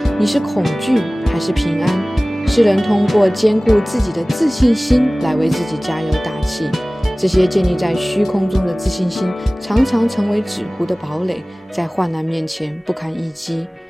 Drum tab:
RD |----------------|----------------|----------------|----------------|
HH |x-x-x-x-x-x-x-x-|x-x-x-x-x-x-x-x-|x-x-x-x-x-x-x-x-|x-x-x-x-x-x-x-xx|
SD |----o-------o---|----o-------o---|----o-------o---|----------------|
BD |o-------o-o---o-|o-------o-o---o-|o-------o-o---o-|o-o-----o-o---o-|

RD |x---------------|
HH |----------------|
SD |----------------|
BD |o---------------|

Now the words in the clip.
你是恐惧还是平安？世人通过兼顾自己的自信心来为自己加油打气，这些建立在虚空中的自信心常常成为纸糊的堡垒，在患难面前不堪一击。